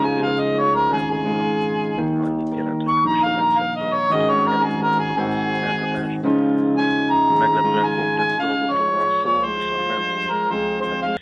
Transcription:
Already playing: fretless electric bass C#2, steel-string acoustic guitar C#3 F3 G#3 D#4 F4
0.04 harmonica G#5
0.23 harmonica F5
0.39 steel-string acoustic guitar D#4, harmonica D#5
0.59 harmonica C#5
0.75 harmonica A#4
0.92 fretless electric bass G#1, steel-string acoustic guitar G#3, harmonica G#4
1.11 harmonica G#4
1.25 steel-string acoustic guitar G#3 D#4 F4
1.98 fretless electric bass D#2, steel-string acoustic guitar D#3
2.52 steel-string acoustic guitar A#4
2.88 harmonica C#6
3.03 fretless electric bass A#1, steel-string acoustic guitar D#4, harmonica A#5
3.23 harmonica F5
3.38 steel-string acoustic guitar D#4 A#4, harmonica A#5
3.58 harmonica F5
3.76 harmonica D#5
3.94 harmonica C#5
4.10 fretless electric bass G#1, steel-string acoustic guitar G#2 D#3 C#4 F#4 G#4, harmonica D#5
4.30 harmonica C#5
4.47 harmonica A#4
4.63 steel-string acoustic guitar F#4, harmonica G#4
4.82 harmonica A#4
4.99 harmonica G#4
5.17 fretless electric bass G#1, steel-string acoustic guitar G#2 D#3 C4 F#4, harmonica G#4
5.71 steel-string acoustic guitar F#4
6.23 fretless electric bass C#2, steel-string acoustic guitar C#3 F3 G#3 D#4 F4
6.78 steel-string acoustic guitar D#4, harmonica G#5
7.10 harmonica A#5
7.30 fretless electric bass G#1, steel-string acoustic guitar G#3
7.64 steel-string acoustic guitar G#3 D#4 F4
7.86 harmonica G#5
8.18 harmonica G#5
8.38 steel-string acoustic guitar C#3, harmonica F5
8.70 steel-string acoustic guitar F3, harmonica C#5
8.91 steel-string acoustic guitar G#3
9.24 steel-string acoustic guitar F3, harmonica C#5
9.44 steel-string acoustic guitar G#3, harmonica C5
9.77 steel-string acoustic guitar F4
9.97 steel-string acoustic guitar F3
10.30 steel-string acoustic guitar G#3, harmonica A#4
10.50 steel-string acoustic guitar F2 F3 G#3 C4 G#4, harmonica C5
10.82 steel-string acoustic guitar F3, harmonica C5
11.02 steel-string acoustic guitar G#3, harmonica F5

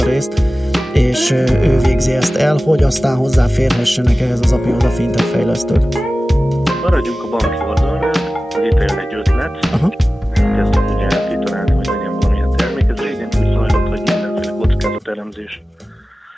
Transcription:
Already playing: vibraphone G#3 D#4 F4 A#4 C5 D#5
0.00 hollow-body jazz guitar G#4, closed hi-hat, shaker
0.37 upright bass C2, kick, closed hi-hat, shaker
0.73 hollow-body jazz guitar G4, finger snap, snare, closed hi-hat, shaker
0.96 kick
1.12 hollow-body jazz guitar F4, open hi-hat, shaker
1.47 upright bass G#1, vibraphone G#3 F4 G4 C5, closed hi-hat, shaker
1.51 vibraphone D#5
1.84 vibraphone G#3 F4 G4 C5, kick, closed hi-hat, high woodblock, shaker
1.88 vibraphone D#5
2.09 hollow-body jazz guitar D#4
2.22 finger snap, snare, closed hi-hat, shaker
2.58 closed hi-hat, shaker
2.79 upright bass G1, kick
2.96 closed hi-hat, shaker
3.33 upright bass G#1, kick, closed hi-hat, shaker
3.69 finger snap, snare, closed hi-hat, shaker
4.07 upright bass B1, kick, open hi-hat, shaker
4.43 upright bass A#1, vibraphone A#3 F4 G#4 C5, kick, closed hi-hat, shaker
4.47 vibraphone C#5
4.80 vibraphone A#3 F4 G#4 C5, hollow-body jazz guitar F4, kick, closed hi-hat, high woodblock, shaker
4.84 vibraphone D#5
5.18 hollow-body jazz guitar G#4, finger snap, snare, closed hi-hat, shaker
5.55 closed hi-hat, shaker
5.76 upright bass C#2, kick
5.92 hollow-body jazz guitar A#4, closed hi-hat, shaker
6.29 upright bass C#2, kick, closed hi-hat, shaker
6.66 hollow-body jazz guitar C5, finger snap, snare, closed hi-hat, shaker
6.88 kick
7.05 open hi-hat, shaker
7.39 upright bass D#2, vibraphone D#4 A#4 C#5 F5, closed hi-hat, shaker
7.43 hollow-body jazz guitar C#5, vibraphone G5
7.61 high woodblock
7.77 upright bass C2, vibraphone D#4 A#4 C#5 F5, kick, closed hi-hat, high woodblock, shaker
7.81 vibraphone G5
8.03 hollow-body jazz guitar A#4
8.14 finger snap, snare, closed hi-hat, shaker
8.36 high woodblock
8.51 hollow-body jazz guitar A#4, closed hi-hat, shaker
8.72 upright bass C#2, kick
8.89 hollow-body jazz guitar G4, closed hi-hat, high woodblock, shaker
9.26 upright bass D#2, hollow-body jazz guitar G4, kick, closed hi-hat, shaker
9.62 upright bass D#2, finger snap, snare, closed hi-hat, shaker
10.00 upright bass A#1, kick, closed hi-hat, shaker
10.22 upright bass A1
10.35 upright bass G#1, analog synth pad F3 G#3 C4, vibraphone G#3 G#4 A#4 C5, kick, closed hi-hat, shaker
10.40 vibraphone F5
10.72 vibraphone G#3 G#4 A#4 C5, kick, closed hi-hat, high woodblock, shaker
10.77 hollow-body jazz guitar C5, vibraphone D#5
10.83 vibraphone F5
11.11 hollow-body jazz guitar D#5, finger snap, snare, closed hi-hat, shaker
11.47 closed hi-hat, shaker
11.68 upright bass C2, kick
11.85 hollow-body jazz guitar C5, closed hi-hat, shaker
12.22 upright bass C2, kick, closed hi-hat, shaker
12.58 hollow-body jazz guitar A#4, finger snap, snare, closed hi-hat, shaker
12.81 kick
12.97 hollow-body jazz guitar G#4, open hi-hat, shaker
13.32 upright bass G#1, vibraphone G#3 F4 G4 C5, closed hi-hat, shaker
13.36 vibraphone D#5
13.69 upright bass F1, vibraphone G#3 F4 G4 C5, kick, closed hi-hat, high woodblock, shaker
13.73 hollow-body jazz guitar C5, vibraphone D#5
14.07 hollow-body jazz guitar D#5, finger snap, snare, closed hi-hat, shaker
14.44 closed hi-hat, shaker
14.64 upright bass G1, kick
14.81 hollow-body jazz guitar C5, closed hi-hat, shaker

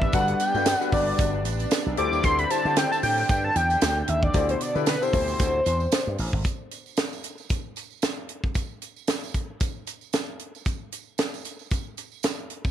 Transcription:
Already playing: analog synth pad G3 B3 D4, analog synth lead E5
0.02 kick
0.13 slap bass G1, grand piano D4 F#4 A4 B4, analog synth lead F#5, kick, closed hi-hat, tambourine
0.28 closed hi-hat
0.39 analog synth lead G5, closed hi-hat, tambourine
0.54 slap bass G2, grand piano D4 F#4 A4 B4, tambourine
0.66 snare, closed hi-hat, tambourine
0.76 analog synth lead F#5
0.80 grand piano D4 F#4 A4 B4, tambourine
0.92 slap bass G1, analog synth lead D5, kick, open hi-hat, tambourine
1.18 slap bass G1, kick, closed hi-hat, tambourine
1.45 slap bass A1, closed hi-hat, tambourine
1.59 closed hi-hat, tambourine
1.71 snare, closed hi-hat, tambourine
1.86 slap bass B1
1.97 slap bass D2, analog synth pad D3 C4, grand piano E4 G4 A4 C5, analog synth lead D6, closed hi-hat
2.12 slap bass D#2, tambourine
2.23 slap bass D2, analog synth lead C6, kick, closed hi-hat, tambourine
2.38 analog synth lead B5, closed hi-hat
2.50 grand piano E4 G4 A4 C5, analog synth lead A5, closed hi-hat, tambourine
2.65 slap bass D3, grand piano E4 G4 A4 C5, tambourine
2.76 analog synth lead G5, snare, closed hi-hat, tambourine
2.92 analog synth lead A5, tambourine
3.03 slap bass A2, analog synth lead G5, open hi-hat, tambourine
3.18 tambourine
3.29 slap bass G2, analog synth lead G5, kick, closed hi-hat, tambourine
3.45 analog synth lead A5
3.56 slap bass E2, analog synth lead G5, closed hi-hat, tambourine
3.70 closed hi-hat, tambourine
3.81 slap bass D2, snare, closed hi-hat, tambourine
4.08 slap bass D#2, analog synth pad B2, analog synth lead E5, closed hi-hat
4.23 analog synth lead D5, kick
4.34 slap bass D2, grand piano E4 G4 A4 C5, kick, closed hi-hat, tambourine
4.49 analog synth lead C5, closed hi-hat
4.61 analog synth lead D5, closed hi-hat, tambourine
4.75 slap bass D3, grand piano E4 G4 A4 B4, tambourine
4.86 analog synth lead B4, snare, closed hi-hat, tambourine
5.02 grand piano E4 G4 A4 C5, analog synth lead C5, tambourine
5.13 slap bass D2, kick, open hi-hat, tambourine
5.28 tambourine
5.39 slap bass D2, kick, closed hi-hat, tambourine
5.66 slap bass E2, closed hi-hat, tambourine
5.80 tambourine
5.92 snare, closed hi-hat, tambourine
6.07 slap bass G2
6.18 slap bass A1, open hi-hat
6.33 slap bass G#1, kick
6.44 kick, closed hi-hat, tambourine
6.71 closed hi-hat, tambourine
6.86 tambourine
6.97 snare, closed hi-hat, tambourine
7.13 tambourine
7.24 closed hi-hat, tambourine
7.38 tambourine
7.49 kick, closed hi-hat, tambourine
7.76 closed hi-hat, tambourine
7.90 tambourine
8.02 snare, closed hi-hat, tambourine
8.29 closed hi-hat
8.44 kick
8.54 kick, closed hi-hat, tambourine
8.82 closed hi-hat, tambourine
8.96 tambourine
9.07 snare, closed hi-hat, tambourine
9.24 tambourine
9.34 kick, closed hi-hat, tambourine
9.60 kick, closed hi-hat, tambourine
9.87 closed hi-hat, tambourine
10.01 tambourine
10.13 snare, closed hi-hat, tambourine
10.39 closed hi-hat
10.55 tambourine
10.65 kick, closed hi-hat, tambourine
10.92 closed hi-hat, tambourine
11.18 snare, closed hi-hat, tambourine
11.34 tambourine
11.45 closed hi-hat, tambourine
11.59 tambourine
11.71 kick, closed hi-hat, tambourine
11.97 closed hi-hat, tambourine
12.12 tambourine
12.23 snare, closed hi-hat, tambourine
12.50 closed hi-hat
12.65 kick, tambourine

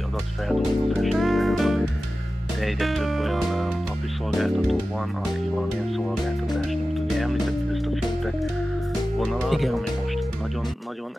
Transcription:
Already playing: tonewheel organ C2
0.19 tonewheel organ A1, kick, ride
0.49 tonewheel organ A3 C4 D4 F#4 A4
0.65 tonewheel organ G#1, kick, snare, hi-hat pedal, ride
0.95 tonewheel organ G3 A#3 D4 F4 A4, ride
1.11 tonewheel organ G1, tenor saxophone F4, kick, ride
1.57 tonewheel organ D2 G3 A#3 D4 F4 A4, tenor saxophone D4, kick, snare, hi-hat pedal, ride
1.88 kick, ride
2.03 tonewheel organ A#1, kick, ride
2.49 tonewheel organ C2, kick, snare, hi-hat pedal, ride
2.80 tenor saxophone D#4, ride
2.95 tonewheel organ D2, tenor saxophone D4, kick, ride
3.28 tenor saxophone F4
3.41 tonewheel organ F2, kick, snare, hi-hat pedal, ride
3.72 ride
3.87 tonewheel organ D2, kick, ride
4.33 tonewheel organ F#2 A3 C4 D4 F#4 A4, kick, snare, hi-hat pedal, ride
4.64 kick, ride
4.79 tonewheel organ G2, kick, ride
5.25 tonewheel organ F2 G4, kick, snare, hi-hat pedal, ride
5.71 tonewheel organ A2 F4, kick, ride
6.17 tonewheel organ D2 F4, kick, snare, hi-hat pedal, ride
6.48 tonewheel organ D4, snare
6.63 tonewheel organ D#2 D#4, kick, ride
7.10 tonewheel organ C2 D4, kick, snare, hi-hat pedal, ride
7.40 tonewheel organ D4, snare, ride
7.56 tonewheel organ A#1
8.02 tonewheel organ F1 F4, kick, snare, hi-hat pedal, ride
8.34 tonewheel organ D#4
8.48 tonewheel organ G1 F4, kick, ride
8.80 tonewheel organ F4
8.94 tonewheel organ A1 G4, kick, snare, hi-hat pedal, ride
9.25 tonewheel organ G4, ride
9.40 tonewheel organ A#1 A#4, kick, ride
9.72 tonewheel organ A#1
9.87 tonewheel organ C2, kick, snare, hi-hat pedal, ride
10.33 tonewheel organ D2, kick, ride
10.64 snare

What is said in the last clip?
adatfeldolgozást kínálnak, de egyre több olyan API szolgáltató van, aki valamilyen szolgáltatást nyújt. Ugye említetted ezt a fintech vonalat, Igen. ami most nagyon-nagyon